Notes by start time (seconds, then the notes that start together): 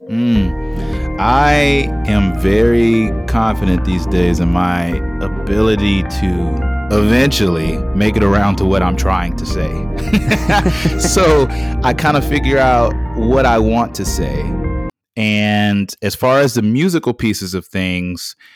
0.07 C5
0.21 C5
0.34 D#1 D#3 A#3 D#4 F4 G4 A#4 D5 F5, kick, shaker
0.50 shaker
0.75 D#3 D#4 G4, open hi-hat
0.79 D5 F5, shaker
0.92 C5, kick, shaker
1.07 open hi-hat, shaker
1.20 A#1 D5, low woodblock
1.36 open hi-hat, shaker
1.49 G5, finger snap, kick, shaker
1.64 open hi-hat, shaker
1.75 D#3 D#4 G4
1.80 D5 F5
1.92 open hi-hat, shaker
2.06 F5, kick, shaker
2.21 shaker
2.36 D#5
2.49 open hi-hat, shaker
2.62 D#3 D#4 G4 C5 D5 F5, kick, shaker
2.79 shaker
2.94 D5
3.03 A#1 D#3 D#4 G4, open hi-hat
3.07 D5 F5, shaker
3.20 kick, shaker
3.35 open hi-hat, shaker
3.49 A#1, low woodblock
3.63 open hi-hat, shaker
3.78 finger snap, kick, shaker
3.92 open hi-hat, low woodblock, shaker
4.04 D#3 D#4 G4 D5 F5
4.21 open hi-hat, low woodblock, shaker
4.35 kick, shaker
4.50 shaker
4.62 A#3 C4 F4 C5
4.78 open hi-hat, shaker
4.91 F1 F3 D#4 G4 A#4 F5, kick, shaker
5.06 shaker
5.32 F3 D#4 G4, open hi-hat
5.36 A#4 F5, shaker
5.49 C5, kick, shaker
5.63 open hi-hat, shaker
5.77 C2 D5, low woodblock
5.93 open hi-hat, shaker
6.06 G5, finger snap, kick, shaker
6.20 open hi-hat, shaker
6.32 F3 D#4 G4
6.37 A#4 F5
6.49 open hi-hat, shaker
6.62 F5, kick, shaker
6.78 shaker
6.91 D#5
7.07 open hi-hat, shaker
7.19 F3 D#4 G4 A#4 F5, kick, shaker
7.34 open hi-hat, shaker
7.48 D#5
7.60 D#1 F3 D#4 G4
7.64 A#4 F5, open hi-hat, shaker
7.78 kick, shaker
7.93 open hi-hat, shaker
8.06 C2, low woodblock
8.21 open hi-hat, shaker
8.34 finger snap, kick, shaker
8.49 open hi-hat, low woodblock, shaker
8.77 F3 D#4 G4 A#4 F5, open hi-hat, low woodblock, shaker
8.92 kick, shaker
9.07 shaker
9.21 F1
9.36 open hi-hat, shaker
9.47 D#1 D#3 D#4 G4 D5 F5, kick, shaker
9.63 high conga, shaker
9.77 low conga
9.89 D#3 D#4 G4, open hi-hat
9.93 D5 F5, shaker
10.06 F5, kick, low conga, shaker
10.20 open hi-hat, shaker
10.34 A#1 D#5, high conga, low woodblock
10.49 open hi-hat, shaker
10.62 D#5, finger snap, kick, shaker
10.77 open hi-hat, shaker
10.88 D#3 D#4 G4
10.93 D5 F5
11.06 open hi-hat, high conga, shaker
11.20 kick, shaker
11.36 shaker
11.49 G5
11.63 open hi-hat, shaker
11.76 D#3 D#4 G4 D5 F5, kick, shaker
11.92 high conga, shaker
12.06 low conga
12.17 A#1 D#3 D#4 G4, open hi-hat, shaker
12.23 D5 F5
12.34 A5, kick, low conga, shaker
12.49 open hi-hat, shaker
12.62 A#1 A#5, high conga, low woodblock
12.77 open hi-hat, shaker
12.91 finger snap, kick, shaker
13.05 open hi-hat, low woodblock, shaker
13.19 D#3 D#4 G4 D5 F5
13.34 open hi-hat, high conga, low woodblock, shaker
13.49 kick, shaker
13.65 shaker
13.76 A#3 C4 D#4 C5
13.91 open hi-hat, shaker
14.05 F1 F3 D#4 G4 A#4 F5, kick, shaker
14.21 high conga, shaker
14.34 low conga
14.46 F3 D#4 G4, open hi-hat, shaker
14.52 A#4 F5
14.63 C5, kick, low conga, shaker
14.77 open hi-hat, shaker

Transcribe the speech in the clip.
Hmm. I am very confident these days in my ability to eventually make it around to what I'm trying to say. so I kind of figure out what I want to say. And as far as the musical pieces of things,